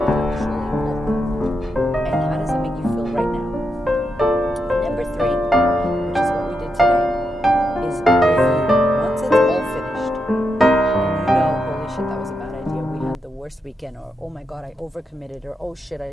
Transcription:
Already playing: F#4 A4 D5
0.08 D2
0.40 A2
0.73 D3
1.07 A3
1.40 F2
1.76 C3 C5
1.94 D#5
2.13 D#3 F5
2.49 C4 G5
2.84 A#2
3.18 F3 A#4
3.53 D4
3.87 C5
4.19 F4 A4 D5
4.70 C5
4.88 D4
5.20 F4 D5
5.52 F2 D5 F5
5.84 F3
6.15 D4 G5
6.80 F4 D5 F5
7.44 D4 G5
7.76 F4
8.06 F2 A4 F5
8.22 D#5
8.37 C3 C5
8.68 A3 D5
9.31 D#4 A4 C5
9.95 C4
10.28 A3
10.61 C2 A#4 D#5
10.94 G2
11.27 C3 D#5 G5
11.97 G3
12.66 D#3
13.00 C3

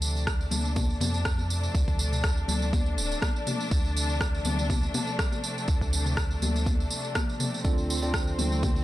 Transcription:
Already playing: D2 C3 F3 A3 D4
0.02 tambourine
0.17 tambourine
0.27 kick, cross-stick, tambourine
0.41 tambourine
0.51 D2, tambourine, high conga, low conga
0.65 tambourine
0.76 kick, mid tom, tambourine, high conga
0.90 tambourine
1.01 F2, mid tom, tambourine, high conga
1.14 tambourine
1.25 kick, cross-stick, tambourine
1.38 tambourine, high conga
1.50 tambourine
1.63 tambourine
1.75 D2, kick, tambourine
1.88 kick, tambourine
1.99 tambourine
2.12 mid tom, tambourine
2.24 kick, cross-stick, tambourine
2.37 tambourine
2.48 D2, tambourine, high conga, low conga
2.62 tambourine
2.73 kick, tambourine, high conga
2.86 tambourine
2.97 D1, tambourine
3.12 tambourine
3.22 kick, cross-stick, tambourine, high conga
3.36 tambourine
3.47 mid tom, tambourine, high conga
3.60 tambourine
3.71 D2, kick, tambourine
3.85 tambourine
3.96 tambourine
4.09 tambourine
4.21 kick, cross-stick, tambourine
4.34 tambourine
4.45 D2, tambourine, high conga, low conga
4.59 tambourine
4.70 kick, mid tom, tambourine, high conga
4.83 tambourine
4.94 mid tom, tambourine, high conga
5.07 tambourine
5.19 kick, cross-stick, tambourine
5.32 tambourine, high conga
5.44 tambourine
5.58 tambourine
5.68 D2, kick, tambourine
5.81 kick, tambourine
5.93 tambourine
6.06 mid tom, tambourine
6.17 kick, cross-stick, tambourine
6.31 tambourine
6.42 D2, tambourine, high conga, low conga
6.56 tambourine
6.66 kick, tambourine, high conga
6.80 tambourine
6.90 tambourine
7.04 tambourine
7.15 kick, cross-stick, tambourine, high conga
7.29 tambourine
7.40 mid tom, tambourine, high conga
7.54 tambourine
7.64 D2 C4 D4 F4 A4 D5, kick, tambourine
7.78 tambourine
7.90 tambourine
8.02 C4 D4 F4 A4 D5, tambourine
8.14 kick, cross-stick, tambourine
8.27 tambourine
8.38 D2, tambourine, high conga, low conga
8.52 tambourine
8.63 kick, mid tom, tambourine, high conga
8.76 tambourine

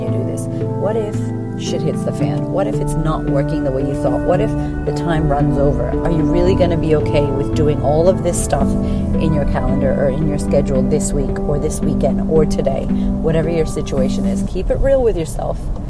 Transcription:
Already playing: C3 E3
0.07 A2 G3 B3
0.61 A2 A4
1.13 A2 B3
1.67 A3 G4
1.93 A3
2.20 D3 A3 D4 F#4
2.73 D3 A4
3.27 D3 D4
3.80 D4 A4
4.07 D4
4.33 D3 B3 D4
4.87 D3 A4
5.40 D3 D4
5.93 D4 A4
6.19 D4
6.46 A2 C3 A3 B3 E4
7.00 A2 A4
7.53 A2 B3
8.07 A3 G4
8.33 A3
8.60 G3 B3 D4 B4
9.14 G3 B4
9.68 G3 B3
10.21 G3 G4
10.48 G3
10.75 G3 B3
11.29 G4
11.82 G3 B3
12.09 G3
12.36 G3 G4
12.89 G3 B3
13.43 G4
13.97 G3 B3
14.24 G3

